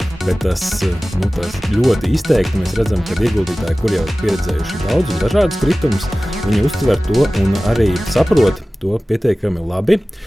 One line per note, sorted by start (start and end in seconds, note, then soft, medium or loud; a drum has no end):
0.00 0.08 F#3 loud
0.00 kick loud
0.00 clap loud
0.00 closed hi-hat medium
0.10 0.15 E3 medium
0.10 closed hi-hat medium
0.21 0.26 F#2 medium
0.21 0.28 F#4 medium
0.21 open hi-hat loud
0.21 high woodblock medium
0.31 0.36 F#1 medium
0.31 0.36 A3 medium
0.31 closed hi-hat medium
0.41 kick loud
0.41 closed hi-hat medium
0.41 high woodblock soft
0.51 0.57 F#1 medium
0.51 closed hi-hat medium
0.61 0.69 F#3 loud
0.61 open hi-hat loud
0.72 0.77 F#1 medium
0.72 0.77 G#3 medium
0.72 closed hi-hat soft
0.72 high woodblock medium
0.82 kick loud
0.82 clap loud
0.82 closed hi-hat medium
0.92 0.97 F#3 medium
0.92 closed hi-hat medium
0.92 high woodblock soft
1.02 1.08 F#2 loud
1.02 1.07 A3 medium
1.02 open hi-hat loud
1.12 1.18 F#1 medium
1.12 closed hi-hat medium
1.23 1.28 F#3 medium
1.23 kick loud
1.23 closed hi-hat medium
1.23 high woodblock medium
1.33 1.38 F#1 medium
1.33 1.44 E3 medium
1.33 closed hi-hat medium
1.43 1.50 A3 medium
1.43 open hi-hat loud
1.43 high woodblock soft
1.53 1.59 F#1 medium
1.53 clap soft
1.53 closed hi-hat medium
1.63 1.71 F#3 loud
1.63 kick loud
1.63 clap loud
1.63 closed hi-hat medium
1.74 1.79 E3 medium
1.74 closed hi-hat soft
1.74 high woodblock medium
1.84 1.89 F#2 medium
1.84 1.91 F#4 medium
1.84 open hi-hat loud
1.94 2.00 F#1 medium
1.94 1.99 A3 medium
1.94 closed hi-hat medium
1.94 high woodblock soft
2.04 kick loud
2.04 closed hi-hat medium
2.14 2.20 F#1 medium
2.14 closed hi-hat medium
2.25 2.30 E3 medium
2.25 open hi-hat loud
2.25 high woodblock medium
2.35 2.40 F#1 medium
2.35 2.38 F#3 medium
2.35 closed hi-hat soft
2.45 2.50 F#4 loud
2.45 kick loud
2.45 clap loud
2.45 closed hi-hat medium
2.45 high woodblock soft
2.55 2.60 E3 medium
2.55 closed hi-hat medium
2.65 2.71 F#1 loud
2.65 2.70 F#3 medium
2.65 open hi-hat loud
2.76 2.81 F#1 medium
2.76 closed hi-hat medium
2.76 high woodblock medium
2.86 2.91 F#3 medium
2.86 8.56 F#3 medium
2.86 kick loud
2.86 closed hi-hat medium
2.86 high woodblock soft
2.96 3.02 F#1 medium
2.96 3.08 E3 medium
2.96 closed hi-hat medium
3.06 3.14 A3 medium
3.06 open hi-hat loud
3.06 ride medium
3.16 3.22 F#1 medium
3.16 closed hi-hat medium
3.16 high woodblock medium
3.27 3.34 F#3 loud
3.27 kick loud
3.27 clap loud
3.27 closed hi-hat medium
3.37 3.42 E3 medium
3.37 closed hi-hat medium
3.37 high woodblock soft
3.47 3.53 F#2 medium
3.47 3.55 F#4 medium
3.47 open hi-hat loud
3.47 ride medium
3.57 3.63 F#1 medium
3.57 3.62 A3 medium
3.57 closed hi-hat medium
3.67 kick loud
3.67 closed hi-hat medium
3.67 high woodblock medium
3.78 3.83 F#1 medium
3.78 closed hi-hat medium
3.88 3.95 F#3 loud
3.88 open hi-hat loud
3.88 ride medium
3.88 high woodblock soft
3.98 4.04 F#1 medium
3.98 4.03 G#3 medium
3.98 closed hi-hat soft
4.08 kick loud
4.08 clap loud
4.08 closed hi-hat medium
4.18 4.23 F#3 medium
4.18 closed hi-hat medium
4.18 high woodblock medium
4.29 4.34 F#2 loud
4.29 4.34 A3 medium
4.29 open hi-hat loud
4.29 ride medium
4.39 4.45 F#1 medium
4.39 closed hi-hat medium
4.39 high woodblock soft
4.49 4.54 F#3 medium
4.49 kick loud
4.49 closed hi-hat medium
4.59 4.65 F#1 medium
4.59 4.71 E3 medium
4.59 closed hi-hat medium
4.69 4.77 A3 medium
4.69 open hi-hat loud
4.69 ride medium
4.69 high woodblock medium
4.80 4.85 F#1 medium
4.80 clap soft
4.80 closed hi-hat medium
4.90 4.97 F#3 loud
4.90 kick loud
4.90 clap loud
4.90 closed hi-hat medium
4.90 high woodblock soft
5.00 5.05 E3 medium
5.00 closed hi-hat medium
5.10 5.16 F#2 loud
5.10 5.18 F#4 medium
5.10 open hi-hat loud
5.10 ride medium
5.21 5.26 F#1 medium
5.21 5.26 A3 medium
5.21 closed hi-hat medium
5.21 high woodblock medium
5.31 kick loud
5.31 closed hi-hat medium
5.41 5.47 F#1 medium
5.41 closed hi-hat medium
5.41 high woodblock soft
5.51 5.59 F#3 loud
5.51 open hi-hat loud
5.51 ride medium
5.61 5.67 F#1 medium
5.61 5.66 G#3 medium
5.61 closed hi-hat medium
5.72 kick loud
5.72 clap loud
5.72 closed hi-hat medium
5.72 high woodblock medium
5.82 5.87 F#3 medium
5.82 closed hi-hat medium
5.92 5.98 F#2 medium
5.92 5.97 A3 medium
5.92 open hi-hat loud
5.92 ride medium
5.92 high woodblock soft
6.02 6.08 F#1 medium
6.02 closed hi-hat medium
6.02 zap medium
6.12 6.17 F#3 medium
6.12 kick loud
6.12 closed hi-hat medium
6.23 6.28 F#1 medium
6.23 6.34 E3 medium
6.23 closed hi-hat medium
6.23 high woodblock medium
6.33 6.40 A3 medium
6.33 open hi-hat loud
6.33 ride medium
6.43 6.49 F#1 medium
6.43 closed hi-hat medium
6.43 high woodblock soft
6.53 6.61 F#3 loud
6.53 kick loud
6.53 clap loud
6.53 closed hi-hat medium
6.63 6.68 E3 medium
6.63 closed hi-hat medium
6.74 6.79 F#2 medium
6.74 6.81 F#4 medium
6.74 open hi-hat loud
6.74 ride medium
6.74 high woodblock medium
6.84 6.89 F#1 medium
6.84 6.89 A3 medium
6.84 closed hi-hat medium
6.94 kick loud
6.94 closed hi-hat medium
6.94 high woodblock soft
7.04 7.10 F#1 medium
7.04 closed hi-hat medium
7.14 7.22 F#3 loud
7.14 open hi-hat loud
7.14 ride medium
7.25 7.30 F#1 medium
7.25 7.30 G#3 medium
7.25 closed hi-hat medium
7.25 high woodblock medium
7.35 kick loud
7.35 clap loud
7.35 closed hi-hat medium
7.45 7.50 F#3 medium
7.45 closed hi-hat medium
7.45 high woodblock soft
7.55 7.61 F#2 medium
7.55 7.60 A3 medium
7.55 open hi-hat loud
7.55 ride medium
7.65 7.71 F#1 medium
7.65 closed hi-hat medium
7.76 7.81 F#3 medium
7.76 kick loud
7.76 closed hi-hat medium
7.76 high woodblock medium
7.86 7.92 F#1 medium
7.86 7.98 E3 medium
7.86 closed hi-hat medium
7.96 8.04 A3 medium
7.96 open hi-hat loud
7.96 ride medium
7.96 high woodblock soft
8.06 8.12 F#1 medium
8.06 clap soft
8.06 closed hi-hat medium
8.16 8.24 F#3 loud
8.16 kick loud
8.16 clap loud
8.16 closed hi-hat medium
8.27 8.32 E3 medium
8.27 closed hi-hat medium
8.27 high woodblock medium
8.37 8.43 F#2 medium
8.37 8.44 F#4 medium
8.37 open hi-hat loud
8.37 ride medium
8.47 8.53 F#1 medium
8.47 8.52 A3 medium
8.47 closed hi-hat medium
8.47 high woodblock soft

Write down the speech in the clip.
bet tas, nu, tas ļoti izteikti mēs redzam, ka ieguldītāji, kur jau pieredzējuši daudz un dažādus kritumus, viņi uztver to un arī saprot to pietiekami labi